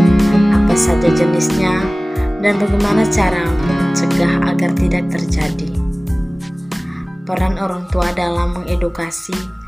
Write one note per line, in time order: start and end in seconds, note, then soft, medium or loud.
0.00 0.30 F3 medium
0.00 0.31 G#3 medium
0.00 0.33 C#4 medium
0.00 0.33 F4 medium
0.31 0.68 F3 medium
0.31 0.69 G#3 medium
0.31 0.69 C#4 medium
0.31 0.70 F4 medium
0.69 1.03 D#3 medium
0.69 1.04 A#3 medium
0.69 1.06 D#4 medium
0.69 1.06 F#4 medium
1.05 1.78 D#3 medium
1.05 1.79 A#3 medium
1.05 1.79 D#4 medium
1.05 1.80 F#4 medium
1.79 2.50 D#3 soft
1.79 2.52 A#3 medium
1.79 2.53 D#4 medium
1.79 2.54 F#4 medium
2.52 2.88 D#3 medium
2.52 2.89 A#3 medium
2.52 2.90 D#4 medium
2.52 2.90 F#4 medium
2.89 3.24 D#3 soft
2.89 3.25 A#3 medium
2.89 3.26 D#4 medium
2.89 3.27 F#4 medium
3.25 3.62 D#3 soft
3.25 3.62 A#3 medium
3.25 3.63 D#4 medium
3.25 3.63 F#4 medium
3.59 7.57 C#3 medium
3.59 7.61 F3 medium
3.66 7.64 G#3 medium
3.66 7.67 C#4 medium
3.71 7.69 F4 medium